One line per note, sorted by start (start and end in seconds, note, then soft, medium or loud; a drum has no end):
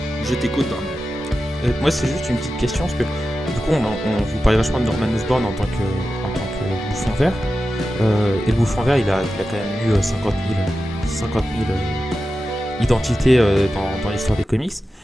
0.00 1.28 D2 loud
0.00 0.24 D3 medium
0.00 1.68 D3 medium
0.00 5.59 D4 medium
0.00 0.24 A4 medium
0.00 5.59 A4 medium
0.00 0.24 D5 loud
0.00 8.47 F#5 medium
0.00 5.59 A5 medium
0.24 2.02 D3 medium
0.24 1.68 F#4 medium
0.24 0.61 B4 medium
0.24 0.92 C#5 medium
0.60 1.32 A3 medium
0.60 1.33 D4 medium
0.60 0.96 C#5 medium
0.60 snare medium
0.60 open hi-hat medium
0.96 2.40 A3 medium
0.96 1.68 D4 medium
0.96 1.33 B4 medium
1.32 1.65 D2 loud
1.32 2.39 A3 medium
1.32 2.04 D4 medium
1.32 2.04 A4 medium
1.32 2.36 D5 loud
1.32 kick loud
1.32 open hi-hat soft
1.68 2.72 D2 medium
1.68 3.83 D4 medium
1.68 4.55 F#4 medium
1.68 3.12 F#4 medium
1.68 kick medium
1.68 snare soft
2.04 2.73 D3 medium
2.04 3.48 D4 medium
2.04 2.39 A4 medium
2.04 snare loud
2.04 open hi-hat medium
2.39 3.47 A3 medium
2.39 3.83 A3 medium
2.39 2.75 A4 medium
2.74 4.15 D2 loud
2.74 3.10 D3 medium
2.74 4.55 D3 medium
2.74 3.11 A4 medium
2.74 3.43 D5 medium
2.74 kick loud
2.74 open hi-hat medium
3.11 4.90 D3 medium
3.11 4.54 F#4 medium
3.11 3.47 B4 medium
3.47 4.17 A3 medium
3.47 4.19 D4 medium
3.47 3.83 C#5 medium
3.47 4.18 E5 loud
3.47 snare loud
3.47 open hi-hat medium
3.83 5.25 A3 medium
3.83 4.53 D4 medium
3.83 4.18 B4 medium
4.18 4.52 D2 loud
4.18 5.26 A3 medium
4.18 4.90 D4 medium
4.18 4.55 A4 medium
4.18 4.93 D5 medium
4.18 kick loud
4.18 open hi-hat medium
4.54 5.59 D2 medium
4.54 6.71 D4 medium
4.54 4.91 F#4 medium
4.54 5.63 F#4 medium
4.54 kick medium
4.91 5.63 D3 medium
4.91 6.34 D4 medium
4.91 5.26 A4 medium
4.91 5.30 B4 medium
4.91 snare loud
4.91 open hi-hat soft
5.27 5.63 A3 medium
5.27 5.62 A4 medium
5.27 5.41 A4 medium
5.62 7.03 B1 loud
5.62 7.42 B2 medium
5.62 7.43 B2 medium
5.62 5.99 A4 medium
5.62 8.49 B4 medium
5.62 8.49 A5 medium
5.62 kick loud
5.62 open hi-hat medium
5.97 7.78 F#3 medium
5.97 7.41 F#4 medium
5.97 6.35 B4 medium
6.34 7.06 A3 medium
6.34 7.06 D4 medium
6.34 6.71 C#5 medium
6.34 6.72 E5 loud
6.34 snare loud
6.34 open hi-hat soft
6.70 8.13 A3 medium
6.70 7.43 D4 medium
6.70 7.07 B4 medium
6.70 7.08 F#5 medium
7.06 7.39 B1 loud
7.06 8.15 A3 medium
7.06 7.78 D4 medium
7.06 7.43 A4 medium
7.06 8.11 B4 medium
7.06 kick loud
7.06 open hi-hat soft
7.42 8.47 B1 medium
7.42 9.59 D4 medium
7.42 8.51 F#4 medium
7.42 7.79 F#4 medium
7.42 kick medium
7.78 8.51 F#3 medium
7.78 9.23 D4 medium
7.78 8.14 A4 medium
7.78 snare medium
7.78 open hi-hat medium
8.14 8.50 A3 medium
8.14 8.51 A3 medium
8.14 8.50 A4 medium
8.50 9.91 G1 loud
8.50 10.31 G2 medium
8.50 10.32 G2 medium
8.50 11.38 A#3 medium
8.50 8.87 G4 medium
8.50 8.88 D5 medium
8.50 11.37 E5 medium
8.50 11.37 G5 medium
8.50 kick loud
8.50 open hi-hat medium
8.87 10.67 G3 medium
8.87 10.30 G4 medium
8.87 9.23 A4 medium
8.87 9.59 C#5 medium
9.23 9.95 A#3 medium
9.23 9.95 E4 medium
9.23 9.59 A#4 medium
9.23 snare loud
9.23 open hi-hat medium
9.59 11.03 A#3 medium
9.59 10.31 E4 medium
9.59 9.95 A4 medium
9.59 9.96 D5 medium
9.95 10.28 G1 loud
9.95 11.04 A#3 medium
9.95 10.66 E4 medium
9.95 10.31 G4 medium
9.95 10.63 E5 loud
9.95 kick loud
9.95 open hi-hat medium
10.31 10.64 F#2 medium
10.31 10.67 E4 medium
10.31 11.40 E4 medium
10.31 11.40 G4 medium
10.31 kick medium
10.67 11.00 E2 medium
10.67 11.39 G3 medium
10.67 11.40 E4 medium
10.67 11.02 G4 medium
10.67 snare loud
10.67 open hi-hat soft
11.03 11.36 D2 medium
11.03 11.40 A#3 medium
11.03 11.39 G4 medium
11.03 kick medium
11.39 12.80 D2 loud
11.39 11.75 D3 medium
11.39 13.20 D3 medium
11.39 14.44 D4 medium
11.39 11.76 A4 medium
11.39 14.44 A4 medium
11.39 12.83 F#5 loud
11.39 14.44 F#5 medium
11.39 kick loud
11.39 open hi-hat medium
11.76 13.54 D3 medium
11.76 13.19 F#4 medium
11.76 12.11 B4 medium
12.11 12.84 A3 medium
12.11 12.83 D4 medium
12.11 12.48 C#5 medium
12.11 snare loud
12.11 open hi-hat medium
12.48 13.92 A3 medium
12.48 13.20 D4 medium
12.48 12.84 B4 medium
12.84 13.17 D2 loud
12.84 13.92 A3 medium
12.84 13.56 D4 medium
12.84 13.57 A4 medium
12.84 13.58 E5 medium
12.84 kick loud
12.84 open hi-hat soft
13.20 14.24 D2 medium
13.20 14.44 D4 medium
13.20 14.44 F#4 medium
13.20 kick medium
13.55 14.27 D3 medium
13.55 14.44 D4 medium
13.55 13.93 A4 medium
13.55 14.30 D5 medium
13.55 snare loud
13.55 open hi-hat soft
13.92 14.44 A3 medium
13.92 14.29 A4 medium
14.28 14.44 D2 loud
14.28 14.44 D3 medium
14.28 14.44 A4 medium
14.28 14.44 E5 medium
14.28 kick loud
14.28 open hi-hat medium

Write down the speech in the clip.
Je t'écoute, Dramon. Euh, moi, c'est juste une petite question, parce que du coup, on, vous parlait vachement de Norman Osborn en tant que, en tant que bouffon vert. Euh, et le bouffon vert, il a, il a quand même eu 50 000, 50 000 identités dans, dans l'histoire des comics.